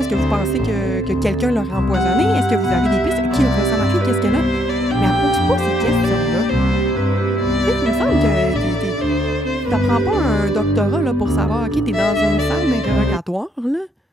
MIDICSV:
0, 0, Header, 1, 5, 480
1, 0, Start_track
1, 0, Tempo, 453858
1, 141, Time_signature, 7, 3, 24, 8
1, 13941, End_track
2, 0, Start_track
2, 0, Title_t, "Violin"
2, 0, Program_c, 0, 40
2, 0, Note_on_c, 0, 74, 80
2, 133, Note_off_c, 0, 74, 0
2, 139, Note_on_c, 0, 72, 74
2, 643, Note_off_c, 0, 72, 0
2, 2049, Note_on_c, 0, 78, 95
2, 2735, Note_off_c, 0, 78, 0
2, 2783, Note_on_c, 0, 78, 82
2, 3021, Note_on_c, 0, 76, 88
2, 3037, Note_off_c, 0, 78, 0
2, 3263, Note_off_c, 0, 76, 0
2, 3271, Note_on_c, 0, 76, 78
2, 3378, Note_off_c, 0, 76, 0
2, 3508, Note_on_c, 0, 74, 91
2, 4240, Note_on_c, 0, 71, 85
2, 4255, Note_off_c, 0, 74, 0
2, 4473, Note_off_c, 0, 71, 0
2, 4482, Note_on_c, 0, 72, 96
2, 4961, Note_on_c, 0, 74, 88
2, 4977, Note_off_c, 0, 72, 0
2, 5195, Note_on_c, 0, 79, 104
2, 5211, Note_off_c, 0, 74, 0
2, 5912, Note_off_c, 0, 79, 0
2, 5924, Note_on_c, 0, 72, 94
2, 6385, Note_on_c, 0, 74, 88
2, 6401, Note_off_c, 0, 72, 0
2, 6869, Note_on_c, 0, 72, 93
2, 6885, Note_off_c, 0, 74, 0
2, 7362, Note_on_c, 0, 71, 74
2, 7378, Note_off_c, 0, 72, 0
2, 7819, Note_off_c, 0, 71, 0
2, 7825, Note_on_c, 0, 74, 97
2, 8312, Note_on_c, 0, 76, 86
2, 8328, Note_off_c, 0, 74, 0
2, 8544, Note_off_c, 0, 76, 0
2, 8550, Note_on_c, 0, 76, 95
2, 9049, Note_on_c, 0, 74, 87
2, 9065, Note_off_c, 0, 76, 0
2, 9532, Note_on_c, 0, 72, 96
2, 9548, Note_off_c, 0, 74, 0
2, 9998, Note_off_c, 0, 72, 0
2, 10004, Note_on_c, 0, 72, 84
2, 10220, Note_off_c, 0, 72, 0
2, 10236, Note_on_c, 0, 71, 87
2, 10715, Note_on_c, 0, 74, 76
2, 10731, Note_off_c, 0, 71, 0
2, 11251, Note_off_c, 0, 74, 0
2, 12626, Note_on_c, 0, 76, 107
2, 12849, Note_off_c, 0, 76, 0
2, 12855, Note_on_c, 0, 76, 95
2, 13083, Note_off_c, 0, 76, 0
2, 13099, Note_on_c, 0, 74, 91
2, 13577, Note_on_c, 0, 72, 88
2, 13593, Note_off_c, 0, 74, 0
2, 13941, Note_off_c, 0, 72, 0
2, 13941, End_track
3, 0, Start_track
3, 0, Title_t, "Vibraphone"
3, 0, Program_c, 1, 11
3, 142, Note_on_c, 1, 60, 86
3, 287, Note_off_c, 1, 60, 0
3, 385, Note_on_c, 1, 67, 69
3, 529, Note_off_c, 1, 67, 0
3, 624, Note_on_c, 1, 60, 75
3, 768, Note_off_c, 1, 60, 0
3, 865, Note_on_c, 1, 69, 72
3, 1009, Note_off_c, 1, 69, 0
3, 1101, Note_on_c, 1, 60, 78
3, 1246, Note_off_c, 1, 60, 0
3, 1349, Note_on_c, 1, 69, 68
3, 1491, Note_off_c, 1, 69, 0
3, 1583, Note_on_c, 1, 60, 66
3, 1727, Note_off_c, 1, 60, 0
3, 1824, Note_on_c, 1, 60, 86
3, 1968, Note_off_c, 1, 60, 0
3, 2069, Note_on_c, 1, 67, 68
3, 2212, Note_off_c, 1, 67, 0
3, 2309, Note_on_c, 1, 60, 74
3, 2452, Note_off_c, 1, 60, 0
3, 2552, Note_on_c, 1, 67, 79
3, 2694, Note_off_c, 1, 67, 0
3, 2789, Note_on_c, 1, 59, 81
3, 2932, Note_off_c, 1, 59, 0
3, 3030, Note_on_c, 1, 67, 73
3, 3173, Note_off_c, 1, 67, 0
3, 3265, Note_on_c, 1, 59, 66
3, 3410, Note_off_c, 1, 59, 0
3, 3506, Note_on_c, 1, 60, 88
3, 3650, Note_off_c, 1, 60, 0
3, 3744, Note_on_c, 1, 67, 73
3, 3889, Note_off_c, 1, 67, 0
3, 3988, Note_on_c, 1, 60, 78
3, 4132, Note_off_c, 1, 60, 0
3, 4224, Note_on_c, 1, 67, 79
3, 4369, Note_off_c, 1, 67, 0
3, 4466, Note_on_c, 1, 59, 82
3, 4611, Note_off_c, 1, 59, 0
3, 4708, Note_on_c, 1, 67, 71
3, 4852, Note_off_c, 1, 67, 0
3, 4948, Note_on_c, 1, 59, 63
3, 5092, Note_off_c, 1, 59, 0
3, 5185, Note_on_c, 1, 62, 81
3, 5331, Note_off_c, 1, 62, 0
3, 5430, Note_on_c, 1, 67, 82
3, 5574, Note_off_c, 1, 67, 0
3, 5665, Note_on_c, 1, 62, 77
3, 5810, Note_off_c, 1, 62, 0
3, 5909, Note_on_c, 1, 67, 86
3, 6053, Note_off_c, 1, 67, 0
3, 6142, Note_on_c, 1, 58, 85
3, 6288, Note_off_c, 1, 58, 0
3, 6387, Note_on_c, 1, 67, 78
3, 6532, Note_off_c, 1, 67, 0
3, 6629, Note_on_c, 1, 58, 68
3, 6774, Note_off_c, 1, 58, 0
3, 6866, Note_on_c, 1, 60, 81
3, 7012, Note_off_c, 1, 60, 0
3, 7105, Note_on_c, 1, 67, 69
3, 7251, Note_off_c, 1, 67, 0
3, 7345, Note_on_c, 1, 60, 68
3, 7490, Note_off_c, 1, 60, 0
3, 7589, Note_on_c, 1, 67, 77
3, 7733, Note_off_c, 1, 67, 0
3, 7829, Note_on_c, 1, 59, 76
3, 7974, Note_off_c, 1, 59, 0
3, 8065, Note_on_c, 1, 67, 71
3, 8211, Note_off_c, 1, 67, 0
3, 8306, Note_on_c, 1, 59, 68
3, 8451, Note_off_c, 1, 59, 0
3, 8548, Note_on_c, 1, 62, 91
3, 8693, Note_off_c, 1, 62, 0
3, 8785, Note_on_c, 1, 69, 73
3, 8931, Note_off_c, 1, 69, 0
3, 9024, Note_on_c, 1, 62, 75
3, 9170, Note_off_c, 1, 62, 0
3, 9262, Note_on_c, 1, 69, 76
3, 9409, Note_off_c, 1, 69, 0
3, 9498, Note_on_c, 1, 62, 84
3, 9646, Note_off_c, 1, 62, 0
3, 9738, Note_on_c, 1, 69, 75
3, 9886, Note_off_c, 1, 69, 0
3, 9982, Note_on_c, 1, 60, 69
3, 10128, Note_off_c, 1, 60, 0
3, 10222, Note_on_c, 1, 59, 82
3, 10368, Note_off_c, 1, 59, 0
3, 10462, Note_on_c, 1, 67, 84
3, 10608, Note_off_c, 1, 67, 0
3, 10706, Note_on_c, 1, 62, 81
3, 10851, Note_off_c, 1, 62, 0
3, 10941, Note_on_c, 1, 67, 80
3, 11088, Note_off_c, 1, 67, 0
3, 11183, Note_on_c, 1, 62, 87
3, 11328, Note_off_c, 1, 62, 0
3, 11424, Note_on_c, 1, 67, 72
3, 11569, Note_off_c, 1, 67, 0
3, 11665, Note_on_c, 1, 59, 74
3, 11810, Note_off_c, 1, 59, 0
3, 11904, Note_on_c, 1, 62, 90
3, 12049, Note_off_c, 1, 62, 0
3, 12143, Note_on_c, 1, 69, 69
3, 12288, Note_off_c, 1, 69, 0
3, 12390, Note_on_c, 1, 62, 83
3, 12533, Note_off_c, 1, 62, 0
3, 12631, Note_on_c, 1, 69, 78
3, 12773, Note_off_c, 1, 69, 0
3, 12867, Note_on_c, 1, 62, 82
3, 13011, Note_off_c, 1, 62, 0
3, 13107, Note_on_c, 1, 69, 85
3, 13251, Note_off_c, 1, 69, 0
3, 13344, Note_on_c, 1, 60, 68
3, 13489, Note_off_c, 1, 60, 0
3, 13587, Note_on_c, 1, 60, 93
3, 13730, Note_off_c, 1, 60, 0
3, 13827, Note_on_c, 1, 67, 77
3, 13941, Note_off_c, 1, 67, 0
3, 13941, End_track
4, 0, Start_track
4, 0, Title_t, "Woodwind section"
4, 0, Program_c, 2, 71
4, 1818, Note_on_c, 2, 47, 62
4, 1818, Note_on_c, 2, 64, 79
4, 1820, Note_on_c, 2, 48, 68
4, 5151, Note_off_c, 2, 47, 0
4, 5151, Note_off_c, 2, 64, 0
4, 5153, Note_off_c, 2, 48, 0
4, 5175, Note_on_c, 2, 58, 69
4, 5177, Note_on_c, 2, 50, 76
4, 5178, Note_on_c, 2, 67, 88
4, 6846, Note_off_c, 2, 58, 0
4, 6847, Note_off_c, 2, 50, 0
4, 6847, Note_off_c, 2, 67, 0
4, 6871, Note_on_c, 2, 48, 76
4, 6871, Note_on_c, 2, 64, 84
4, 6873, Note_on_c, 2, 47, 67
4, 8533, Note_off_c, 2, 48, 0
4, 8533, Note_off_c, 2, 64, 0
4, 8534, Note_off_c, 2, 47, 0
4, 13941, End_track
5, 0, Start_track
5, 0, Title_t, "Double bass"
5, 0, Program_c, 3, 43
5, 142, Note_on_c, 3, 38, 103
5, 513, Note_off_c, 3, 38, 0
5, 623, Note_on_c, 3, 33, 91
5, 808, Note_off_c, 3, 33, 0
5, 1109, Note_on_c, 3, 38, 84
5, 1663, Note_off_c, 3, 38, 0
5, 1822, Note_on_c, 3, 36, 102
5, 2194, Note_off_c, 3, 36, 0
5, 2306, Note_on_c, 3, 43, 91
5, 2491, Note_off_c, 3, 43, 0
5, 2788, Note_on_c, 3, 36, 80
5, 3343, Note_off_c, 3, 36, 0
5, 3506, Note_on_c, 3, 36, 107
5, 3877, Note_off_c, 3, 36, 0
5, 3988, Note_on_c, 3, 43, 97
5, 4173, Note_off_c, 3, 43, 0
5, 4467, Note_on_c, 3, 36, 83
5, 5024, Note_off_c, 3, 36, 0
5, 5189, Note_on_c, 3, 34, 98
5, 5560, Note_off_c, 3, 34, 0
5, 5669, Note_on_c, 3, 41, 98
5, 5854, Note_off_c, 3, 41, 0
5, 6143, Note_on_c, 3, 34, 91
5, 6701, Note_off_c, 3, 34, 0
5, 6866, Note_on_c, 3, 36, 105
5, 7238, Note_off_c, 3, 36, 0
5, 7344, Note_on_c, 3, 43, 100
5, 7531, Note_off_c, 3, 43, 0
5, 7823, Note_on_c, 3, 36, 82
5, 8382, Note_off_c, 3, 36, 0
5, 8539, Note_on_c, 3, 38, 106
5, 8913, Note_off_c, 3, 38, 0
5, 9023, Note_on_c, 3, 33, 88
5, 9396, Note_off_c, 3, 33, 0
5, 9501, Note_on_c, 3, 38, 80
5, 10059, Note_off_c, 3, 38, 0
5, 10218, Note_on_c, 3, 31, 94
5, 10592, Note_off_c, 3, 31, 0
5, 10700, Note_on_c, 3, 38, 90
5, 11074, Note_off_c, 3, 38, 0
5, 11179, Note_on_c, 3, 31, 91
5, 11738, Note_off_c, 3, 31, 0
5, 11898, Note_on_c, 3, 38, 100
5, 12271, Note_off_c, 3, 38, 0
5, 12387, Note_on_c, 3, 33, 82
5, 12757, Note_off_c, 3, 33, 0
5, 12866, Note_on_c, 3, 38, 90
5, 13421, Note_off_c, 3, 38, 0
5, 13584, Note_on_c, 3, 36, 103
5, 13941, Note_off_c, 3, 36, 0
5, 13941, End_track
0, 0, End_of_file